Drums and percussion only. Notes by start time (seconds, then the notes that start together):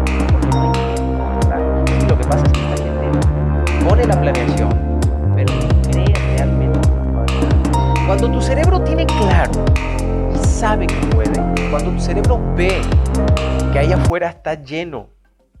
0.07 finger snap, closed hi-hat
0.20 closed hi-hat, low bongo
0.29 kick
0.43 closed hi-hat, low bongo
0.52 closed hi-hat
0.74 finger snap, closed hi-hat
0.97 closed hi-hat
1.42 kick, closed hi-hat
1.87 finger snap, closed hi-hat
2.00 closed hi-hat
2.09 kick
2.23 closed hi-hat
2.32 closed hi-hat
2.45 kick
2.54 finger snap
2.77 closed hi-hat
3.13 low bongo
3.22 kick, closed hi-hat
3.67 finger snap, closed hi-hat
3.81 closed hi-hat, low bongo
3.90 kick
4.03 closed hi-hat, low bongo
4.12 closed hi-hat
4.35 finger snap, closed hi-hat
4.49 low bongo
4.57 closed hi-hat
4.71 kick
5.02 kick, closed hi-hat
5.48 finger snap, closed hi-hat
5.61 closed hi-hat
5.70 kick
5.84 closed hi-hat
5.93 closed hi-hat
6.07 kick
6.15 finger snap
6.38 closed hi-hat
6.74 low bongo
6.83 kick, closed hi-hat
7.28 finger snap, closed hi-hat
7.42 closed hi-hat, low bongo
7.51 kick
7.65 closed hi-hat, low bongo
7.73 closed hi-hat
7.96 finger snap, closed hi-hat
8.19 closed hi-hat
8.63 kick, closed hi-hat
9.09 finger snap, closed hi-hat
9.22 closed hi-hat
9.31 kick
9.45 closed hi-hat
9.53 closed hi-hat
9.67 kick
9.76 finger snap
9.99 closed hi-hat
10.35 low bongo
10.44 kick, closed hi-hat
10.89 finger snap, closed hi-hat
11.03 closed hi-hat, low bongo
11.12 kick
11.25 closed hi-hat, low bongo
11.35 closed hi-hat
11.57 finger snap, closed hi-hat
11.79 closed hi-hat
12.24 kick, closed hi-hat
12.69 finger snap, closed hi-hat
12.83 closed hi-hat
12.92 kick
13.06 closed hi-hat
13.15 closed hi-hat
13.28 kick
13.37 finger snap
13.60 closed hi-hat
13.96 low bongo
14.05 kick, closed hi-hat